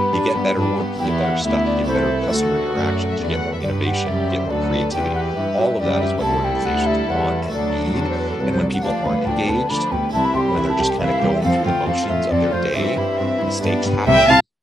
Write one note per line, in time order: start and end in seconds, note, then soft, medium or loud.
0.00 0.12 G2 soft
0.00 0.13 B3 soft
0.00 0.14 B3 soft
0.00 0.94 B3 soft
0.00 0.95 D4 soft
0.00 0.14 G4 soft
0.00 0.95 G4 soft
0.00 0.77 B5 medium
0.13 0.33 G2 soft
0.13 0.21 G2 medium
0.13 0.35 G3 soft
0.13 0.36 D4 soft
0.13 0.36 B4 soft
0.35 0.43 G2 soft
0.35 0.55 G2 soft
0.35 0.57 B3 soft
0.35 0.57 G4 soft
0.56 0.65 G2 soft
0.56 0.77 G2 soft
0.56 0.77 G3 soft
0.56 0.77 D4 soft
0.56 0.77 B4 soft
0.78 0.98 G2 soft
0.78 0.87 G2 medium
0.78 0.99 B3 soft
0.78 1.01 B3 soft
0.78 0.99 G4 soft
0.95 1.40 B3 soft
0.95 1.83 E4 soft
0.95 1.84 G4 soft
1.00 1.40 E2 soft
1.00 1.41 E2 medium
1.00 1.41 B3 soft
1.00 1.41 E4 soft
1.00 1.41 G4 medium
1.00 1.06 G5 medium
1.22 1.43 F#5 medium
1.44 1.83 D2 soft
1.44 1.87 D2 soft
1.44 1.87 B3 soft
1.44 1.86 E4 soft
1.44 1.87 G4 soft
1.44 1.65 E5 medium
1.66 1.87 D5 medium
1.83 2.26 A3 soft
1.83 2.28 E4 soft
1.83 2.29 A4 soft
1.87 2.31 C2 soft
1.87 2.27 C2 soft
1.87 2.30 A3 soft
1.87 2.31 E4 soft
1.87 2.30 A4 soft
1.87 2.20 C5 medium
2.22 2.31 B4 medium
2.27 3.15 A3 soft
2.27 3.58 F#4 soft
2.27 3.59 A4 soft
2.31 2.75 D2 medium
2.31 2.72 D2 soft
2.31 3.41 A3 soft
2.31 3.43 F#4 soft
2.31 2.70 A4 soft
2.31 3.18 A4 medium
2.75 3.16 F#2 soft
2.75 3.19 F#2 soft
2.75 3.06 D5 soft
3.09 3.20 E5 soft
3.19 3.59 E2 soft
3.19 3.63 E2 soft
3.19 3.30 D5 medium
3.31 3.52 F#5 medium
3.53 3.57 E5 soft
3.61 4.04 G2 soft
3.61 4.03 G2 soft
3.61 4.46 G3 soft
3.61 4.88 G4 soft
3.61 4.46 G4 soft
3.61 4.89 B4 soft
3.61 4.03 B4 soft
3.61 3.69 D5 medium
3.85 4.09 F#5 medium
4.06 4.46 F#2 soft
4.06 4.49 F#2 soft
4.06 4.28 D5 soft
4.06 4.52 E5 medium
4.29 4.50 C5 soft
4.50 4.93 D2 soft
4.50 4.90 D2 soft
4.50 4.94 F#3 soft
4.50 4.93 A4 soft
4.50 4.92 B4 soft
4.50 4.93 D5 medium
4.91 5.36 E2 medium
4.91 5.33 E2 soft
4.91 5.35 E3 soft
4.91 6.18 G4 soft
4.91 5.78 G4 soft
4.91 6.19 B4 soft
4.91 5.78 B4 soft
4.91 5.14 G5 medium
5.15 5.21 F#5 medium
5.36 5.79 G2 soft
5.36 5.76 G2 soft
5.36 5.44 E3 soft
5.36 5.82 E5 medium
5.58 5.66 F#3 soft
5.79 6.22 F#2 medium
5.79 6.19 F#2 soft
5.79 6.22 G3 soft
5.79 6.22 G4 soft
5.79 6.22 B4 soft
5.79 6.03 D5 medium
6.01 6.22 E5 medium
6.18 7.47 A3 soft
6.18 7.48 E4 soft
6.18 7.47 G4 soft
6.18 7.48 A4 soft
6.22 6.62 C2 soft
6.22 6.63 C2 medium
6.22 7.49 G3 soft
6.22 7.49 A4 medium
6.22 6.46 A5 medium
6.44 6.67 G5 medium
6.66 7.08 D2 medium
6.66 7.06 D2 soft
6.66 6.88 F#5 medium
6.87 7.08 E5 medium
7.09 7.52 E2 medium
7.09 7.49 E2 soft
7.09 7.41 F#5 medium
7.43 7.52 E5 medium
7.48 7.93 A3 soft
7.48 8.78 F#4 soft
7.48 8.79 A4 soft
7.52 7.92 D2 soft
7.52 7.96 D2 medium
7.52 8.62 F#3 soft
7.52 8.64 D4 soft
7.52 8.61 A4 soft
7.52 7.84 D5 medium
7.96 8.40 E2 soft
7.96 8.36 E2 soft
8.09 8.18 C5 medium
8.18 8.29 B4 medium
8.30 8.42 A4 soft
8.40 8.83 C2 soft
8.40 8.80 C2 soft
8.40 8.51 B4 medium
8.52 8.61 C5 medium
8.62 8.67 D5 medium
8.73 8.84 F#5 medium
8.80 8.92 D2 medium
8.80 10.08 D4 soft
8.80 9.04 D4 soft
8.80 10.09 G4 soft
8.80 10.10 B4 soft
8.80 9.28 F5 medium
8.84 9.04 D2 soft
8.84 9.04 F3 soft
8.84 9.04 D5 soft
9.05 9.13 D2 soft
9.05 9.25 D2 soft
9.05 9.28 G3 soft
9.05 9.27 B3 soft
9.05 9.27 B4 soft
9.27 9.35 D2 soft
9.27 9.47 D2 soft
9.27 9.49 F3 soft
9.27 9.49 D4 soft
9.27 9.49 D5 soft
9.27 9.50 G5 medium
9.48 9.69 D2 soft
9.48 9.57 D2 soft
9.48 9.71 G3 soft
9.48 9.70 B3 soft
9.48 9.71 B4 soft
9.48 9.71 A5 medium
9.70 9.79 D2 soft
9.70 9.90 D2 soft
9.70 9.91 F3 soft
9.70 9.91 D4 soft
9.70 9.91 D5 soft
9.70 9.93 B5 medium
9.91 10.12 D2 soft
9.91 10.01 D2 soft
9.91 10.14 G3 soft
9.91 10.14 B3 soft
9.91 10.14 B4 soft
9.91 10.12 G5 medium
10.09 11.38 E4 soft
10.09 10.34 E4 soft
10.09 11.38 G4 soft
10.09 11.39 C5 soft
10.09 10.26 A5 medium
10.14 10.33 C2 soft
10.14 10.22 C2 medium
10.14 10.34 E3 soft
10.14 10.34 E5 soft
10.25 10.34 B5 medium
10.35 10.44 C2 soft
10.35 10.55 C2 soft
10.35 10.58 G3 soft
10.35 10.57 G4 soft
10.35 10.57 C5 soft
10.35 10.40 C6 medium
10.47 10.68 B5 medium
10.57 10.77 C2 soft
10.57 10.65 C2 soft
10.57 10.79 E3 soft
10.57 10.79 E4 soft
10.57 10.79 E5 soft
10.69 10.92 A5 medium
10.78 10.87 C2 soft
10.78 10.99 C2 soft
10.78 11.01 G3 soft
10.78 11.00 G4 soft
10.78 11.00 C5 soft
10.90 11.00 G5 medium
10.99 11.09 C2 medium
10.99 11.21 C2 soft
10.99 11.21 E3 soft
10.99 11.21 E4 soft
10.99 11.20 E5 soft
10.99 11.32 F5 medium
11.21 11.30 C2 medium
11.21 11.42 C2 soft
11.21 11.44 G3 soft
11.21 11.44 G4 soft
11.21 11.44 C5 soft
11.35 11.43 E5 medium
11.40 11.52 F2 medium
11.40 11.64 F3 soft
11.40 12.69 C4 soft
11.40 11.64 C4 soft
11.40 12.70 A4 soft
11.40 11.64 A4 soft
11.40 12.70 C5 soft
11.40 11.65 F5 medium
11.45 11.64 F2 soft
11.65 11.73 F2 medium
11.65 11.86 F2 soft
11.65 11.87 A3 soft
11.65 11.87 F4 soft
11.65 11.87 C5 soft
11.65 11.87 G5 medium
11.87 11.95 F2 medium
11.87 12.08 F2 soft
11.87 12.09 F3 soft
11.87 12.09 C4 soft
11.87 12.09 A4 soft
11.87 12.11 F5 medium
12.08 12.17 F2 medium
12.08 12.30 F2 medium
12.08 12.31 A3 soft
12.08 12.30 F4 soft
12.08 12.31 C5 soft
12.08 12.32 E5 medium
12.30 12.39 F2 medium
12.30 12.51 F2 medium
12.30 12.51 F3 soft
12.30 12.51 C4 soft
12.30 12.51 A4 soft
12.30 12.54 D5 medium
12.52 12.73 F2 soft
12.52 12.61 F2 medium
12.52 12.75 A3 soft
12.52 12.74 F4 soft
12.52 12.74 C5 soft
12.52 12.77 C5 medium
12.71 12.95 E3 soft
12.71 13.58 C4 soft
12.71 12.95 C4 soft
12.71 13.59 G4 soft
12.71 13.60 C5 soft
12.71 12.95 E5 soft
12.75 12.83 G2 medium
12.75 12.95 G2 soft
12.75 13.85 E5 medium
12.96 13.05 G2 soft
12.96 13.17 G2 soft
12.96 13.19 G3 soft
12.96 13.19 E4 soft
12.96 13.19 C5 soft
13.18 13.27 G2 medium
13.18 13.39 G2 soft
13.18 13.41 E3 soft
13.18 13.41 C4 soft
13.18 13.41 E5 soft
13.40 13.49 G2 soft
13.40 13.61 G2 soft
13.40 13.63 G3 soft
13.40 13.63 E4 soft
13.40 13.63 C5 soft
13.59 14.03 B3 soft
13.59 14.04 G4 soft
13.59 14.05 D5 soft
13.59 13.83 D5 soft
13.63 13.71 G2 soft
13.63 13.83 G2 soft
13.63 13.84 B3 soft
13.63 13.83 D4 soft
13.85 13.93 G2 medium
13.85 14.05 G2 soft
13.85 14.07 G3 soft
13.85 14.07 B3 soft
13.85 14.07 B4 medium
14.06 14.15 C2 medium
14.06 14.15 C3 medium
14.06 14.27 C3 medium
14.06 14.15 E4 medium
14.06 14.27 E5 medium
14.06 14.30 E5 medium
14.06 14.27 G5 loud
14.28 14.37 C2 medium
14.28 14.36 C3 medium
14.28 14.41 C3 medium
14.28 14.37 E4 medium
14.28 14.41 F5 medium
14.28 14.41 A5 loud